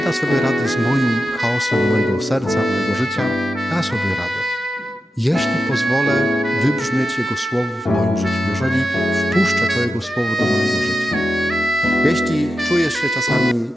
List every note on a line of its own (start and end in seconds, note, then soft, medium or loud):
0.00 0.67 F#4 loud
0.26 1.22 E3 medium
0.26 1.22 B3 medium
0.26 1.23 D4 medium
0.26 1.23 F#4 medium
0.26 1.23 G#4 medium
0.65 1.37 G#4 loud
1.38 2.17 B4 medium
1.71 2.34 B2 medium
1.71 2.34 C#4 medium
1.71 2.34 D4 medium
1.71 2.34 F#4 medium
1.71 2.35 A4 medium
2.43 2.91 G2 medium
2.43 2.92 B3 medium
2.43 2.92 D4 medium
2.43 2.92 E4 medium
2.43 2.93 A4 medium
2.43 3.20 A4 loud
3.16 4.11 G2 medium
3.16 4.12 B3 medium
3.16 4.12 D4 medium
3.16 4.12 E4 medium
3.16 3.54 G4 medium
3.16 4.12 B4 medium
3.55 3.92 A4 medium
3.91 4.98 B4 medium
5.32 5.80 A2 medium
5.32 5.81 B3 medium
5.32 5.81 C#4 medium
5.32 5.81 E4 medium
5.32 5.68 A4 medium
5.32 5.82 G#5 medium
5.71 6.39 C#5 loud
6.05 7.00 A2 medium
6.05 7.00 B3 medium
6.05 7.01 C#4 medium
6.05 7.01 E4 medium
6.05 6.15 G4 medium
6.13 7.05 G#4 medium
6.44 6.81 B4 medium
6.80 7.87 A4 medium
7.85 8.77 F#2 medium
7.85 8.77 A3 medium
7.85 8.77 C#4 medium
7.85 8.78 E4 medium
7.85 7.96 G4 medium
7.94 8.81 G#5 loud
8.24 8.57 A4 loud
8.61 9.34 C#5 medium
8.94 9.89 F#2 medium
8.94 9.90 A3 medium
8.94 9.90 C#4 medium
8.94 9.90 E4 medium
8.94 9.91 G#4 medium
9.33 9.68 E5 loud
9.69 9.85 C#5 loud
10.05 11.15 D#5 loud
10.38 11.01 B2 medium
10.38 11.01 A3 medium
10.38 11.02 C#4 medium
10.38 11.02 D#4 medium
10.38 11.02 F#4 medium
11.11 11.59 E2 medium
11.11 11.59 G#3 medium
11.11 11.60 B3 medium
11.11 11.60 D4 medium
11.11 11.60 F#4 medium
11.11 11.52 C#5 loud
11.50 12.33 E5 loud
11.83 12.79 E2 medium
11.83 12.79 G#3 medium
11.83 12.79 B3 medium
11.83 12.79 D4 medium
11.83 11.93 E4 medium
11.92 12.83 F#4 medium
12.58 12.96 D5 loud
12.95 13.52 B4 loud
13.28 13.52 D3 medium
13.28 13.52 A3 medium
13.28 13.52 C4 medium
13.28 13.52 E4 medium
13.28 13.52 F#4 medium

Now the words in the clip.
da sobie rady z moim chaosem mojego serca, mojego życia? Da sobie radę. Jeśli pozwolę wybrzmieć Jego słowo w moim życiu, jeżeli wpuszczę to Jego słowo do mojego życia. Jeśli czujesz się czasami